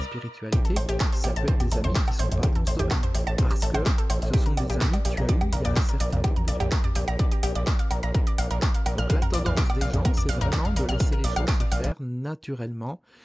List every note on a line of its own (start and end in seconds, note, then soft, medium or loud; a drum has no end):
0.52 0.62 G4 loud
0.52 kick loud
0.52 closed hi-hat medium
0.65 0.70 A4 medium
0.65 closed hi-hat soft
0.76 0.85 A1 loud
0.76 0.86 C5 medium
0.76 open hi-hat loud
0.76 low woodblock soft
0.89 0.97 A1 medium
0.89 0.98 G4 loud
0.89 closed hi-hat soft
1.00 1.12 A4 loud
1.00 kick loud
1.00 clap loud
1.00 closed hi-hat medium
1.12 1.21 C5 medium
1.12 closed hi-hat soft
1.24 1.33 A1 loud
1.24 1.30 G4 medium
1.24 open hi-hat medium
1.24 low woodblock medium
1.36 1.44 A1 medium
1.36 1.47 A5 medium
1.36 closed hi-hat soft
1.48 1.54 C5 loud
1.48 kick loud
1.48 closed hi-hat medium
1.60 1.66 G4 medium
1.60 closed hi-hat soft
1.60 mid tom medium
1.60 low woodblock soft
1.72 1.80 A1 medium
1.72 1.81 A4 medium
1.72 open hi-hat loud
1.84 1.92 A1 medium
1.84 1.93 C5 loud
1.84 closed hi-hat soft
1.84 mid tom medium
1.95 2.07 G5 medium
1.95 kick loud
1.95 clap loud
1.95 closed hi-hat medium
2.08 2.17 A4 medium
2.08 closed hi-hat soft
2.08 low woodblock medium
2.19 2.28 A1 medium
2.19 2.25 C5 medium
2.19 open hi-hat medium
2.32 2.40 A1 medium
2.32 closed hi-hat soft
2.32 mid tom medium
2.43 2.53 G4 loud
2.43 kick loud
2.43 closed hi-hat medium
2.43 low woodblock medium
2.55 2.61 A4 medium
2.55 closed hi-hat soft
2.55 mid tom medium
2.67 2.75 A1 loud
2.67 2.77 C5 medium
2.67 open hi-hat loud
2.79 2.87 A1 medium
2.79 2.88 G4 loud
2.79 closed hi-hat soft
2.79 mid tom medium
2.91 3.02 A4 loud
2.91 kick loud
2.91 clap loud
2.91 closed hi-hat medium
2.91 low woodblock medium
3.03 3.12 C5 medium
3.03 closed hi-hat soft
3.03 mid tom medium
3.14 3.23 A1 medium
3.14 3.20 G4 medium
3.14 open hi-hat medium
3.27 3.35 A1 medium
3.27 3.38 A5 medium
3.27 closed hi-hat soft
3.27 low woodblock medium
3.38 3.44 C5 loud
3.38 kick loud
3.38 closed hi-hat medium
3.51 3.56 G4 medium
3.51 closed hi-hat soft
3.62 3.71 A1 medium
3.62 3.72 A4 medium
3.62 open hi-hat loud
3.74 3.82 A1 medium
3.74 3.83 C5 loud
3.74 closed hi-hat soft
3.74 low woodblock medium
3.86 3.98 G5 medium
3.86 kick loud
3.86 clap loud
3.86 closed hi-hat medium
3.98 4.07 A4 medium
3.98 closed hi-hat soft
4.10 4.18 A1 medium
4.10 4.15 C5 medium
4.10 open hi-hat loud
4.10 low woodblock medium
4.22 4.30 A1 medium
4.22 closed hi-hat soft
4.33 4.43 G4 loud
4.33 kick loud
4.33 closed hi-hat medium
4.46 4.51 A#4 medium
4.46 closed hi-hat soft
4.57 4.66 A#1 loud
4.57 4.67 D5 medium
4.57 open hi-hat loud
4.57 low woodblock medium
4.70 4.78 A#1 medium
4.70 4.79 G4 loud
4.70 closed hi-hat soft
4.81 4.93 A#4 loud
4.81 kick loud
4.81 clap loud
4.81 closed hi-hat medium
4.93 5.02 D5 medium
4.93 closed hi-hat soft
4.93 low woodblock medium
5.05 5.14 A#1 medium
5.05 5.11 G4 medium
5.05 open hi-hat loud
5.17 5.25 A#1 medium
5.17 5.28 A#5 medium
5.17 closed hi-hat soft
5.29 5.35 D5 loud
5.29 kick loud
5.29 closed hi-hat medium
5.41 5.46 G4 medium
5.41 closed hi-hat soft
5.41 mid tom medium
5.41 low woodblock medium
5.53 5.61 A#1 medium
5.53 5.62 A#4 medium
5.53 open hi-hat loud
5.65 5.73 A#1 medium
5.65 5.74 D5 loud
5.65 closed hi-hat soft
5.65 mid tom medium
5.76 5.88 G5 medium
5.76 kick loud
5.76 clap loud
5.76 closed hi-hat medium
5.76 low woodblock medium
5.89 5.98 A#4 medium
5.89 closed hi-hat soft
6.00 6.09 A#1 medium
6.00 6.06 D5 medium
6.00 open hi-hat loud
6.12 6.21 A#1 medium
6.12 closed hi-hat soft
6.12 mid tom medium
6.24 6.34 G4 loud
6.24 kick loud
6.24 closed hi-hat medium
6.24 low woodblock medium
6.36 6.42 A#4 medium
6.36 closed hi-hat soft
6.36 mid tom medium
6.48 6.56 A#1 medium
6.48 6.57 D5 medium
6.48 open hi-hat loud
6.60 6.68 A#1 medium
6.60 6.69 G4 loud
6.60 closed hi-hat soft
6.60 mid tom medium
6.60 low woodblock medium
6.72 6.83 A#4 loud
6.72 kick loud
6.72 clap loud
6.72 closed hi-hat medium
6.84 6.93 D5 medium
6.84 closed hi-hat soft
6.84 mid tom medium
6.95 7.04 A#1 loud
6.95 7.01 G4 medium
6.95 open hi-hat medium
7.08 7.16 A#1 medium
7.08 7.19 A#5 medium
7.08 closed hi-hat soft
7.08 low woodblock medium
7.19 7.25 D5 loud
7.19 kick loud
7.19 closed hi-hat medium
7.32 7.37 G4 medium
7.32 closed hi-hat soft
7.43 7.52 A#1 loud
7.43 7.53 G4 loud
7.43 open hi-hat loud
7.43 low woodblock medium
7.55 7.63 A#1 medium
7.55 7.64 D5 medium
7.55 closed hi-hat soft
7.67 7.79 D5 medium
7.67 kick loud
7.67 clap loud
7.67 closed hi-hat medium
7.79 7.88 F5 medium
7.79 closed hi-hat soft
7.91 7.99 A#1 loud
7.91 7.96 A#4 medium
7.91 open hi-hat medium
7.91 low woodblock medium
8.03 8.11 A#1 medium
8.03 8.08 A#5 medium
8.03 closed hi-hat soft
8.14 8.24 A#4 loud
8.14 kick loud
8.14 closed hi-hat medium
8.27 8.32 D5 medium
8.27 closed hi-hat soft
8.38 8.47 A#1 medium
8.38 8.48 F5 medium
8.38 open hi-hat loud
8.38 low woodblock medium
8.51 8.59 A#1 medium
8.51 8.60 A#4 loud
8.51 closed hi-hat soft
8.62 8.74 D5 loud
8.62 kick loud
8.62 clap loud
8.62 closed hi-hat medium
8.74 8.83 F5 medium
8.74 closed hi-hat soft
8.86 8.94 A#1 medium
8.86 8.92 A#4 medium
8.86 open hi-hat medium
8.86 low woodblock medium
8.98 9.06 A#1 medium
8.98 9.09 F6 medium
8.98 closed hi-hat soft
9.10 9.16 F5 loud
9.10 kick loud
9.10 closed hi-hat medium
9.22 9.27 A#4 medium
9.22 closed hi-hat soft
9.22 mid tom medium
9.22 low woodblock medium
9.34 9.42 A#1 medium
9.34 9.43 D5 medium
9.34 open hi-hat loud
9.46 9.54 A#1 medium
9.46 9.55 F5 loud
9.46 closed hi-hat soft
9.46 mid tom medium
9.57 9.69 D6 medium
9.57 kick loud
9.57 clap loud
9.57 closed hi-hat medium
9.70 9.79 D5 medium
9.70 closed hi-hat soft
9.70 low woodblock medium
9.81 9.90 A#1 medium
9.81 9.87 F5 medium
9.81 open hi-hat medium
9.93 10.01 A#1 medium
9.93 closed hi-hat soft
9.93 mid tom medium
10.05 10.15 A#4 loud
10.05 kick loud
10.05 closed hi-hat medium
10.05 low woodblock medium
10.17 10.23 D5 medium
10.17 closed hi-hat soft
10.17 mid tom medium
10.29 10.37 A#1 medium
10.29 10.38 F5 medium
10.29 open hi-hat loud
10.41 10.49 A#1 medium
10.41 10.50 A#4 loud
10.41 closed hi-hat soft
10.41 mid tom medium
10.53 10.64 D5 loud
10.53 kick loud
10.53 clap loud
10.53 closed hi-hat medium
10.53 low woodblock medium
10.65 10.74 F5 medium
10.65 closed hi-hat soft
10.65 mid tom loud
10.76 10.85 A#1 loud
10.76 10.82 A#4 medium
10.76 open hi-hat medium
10.89 10.97 A#1 medium
10.89 11.00 F6 medium
10.89 closed hi-hat soft
10.89 low woodblock medium
11.00 11.06 F5 loud
11.00 kick loud
11.00 closed hi-hat medium
11.12 11.18 A#4 medium
11.12 closed hi-hat soft
11.24 11.33 A#1 medium
11.24 11.34 D5 medium
11.24 open hi-hat loud
11.36 11.44 A#1 medium
11.36 11.45 F5 loud
11.36 closed hi-hat soft
11.36 low woodblock medium
11.48 11.60 D6 medium
11.48 kick loud
11.48 clap loud
11.48 closed hi-hat medium
11.60 11.69 D5 medium
11.60 closed hi-hat soft
11.72 11.80 A#1 medium
11.72 11.77 F5 medium
11.72 open hi-hat medium
11.72 low woodblock medium
11.84 11.92 A#1 medium
11.84 closed hi-hat soft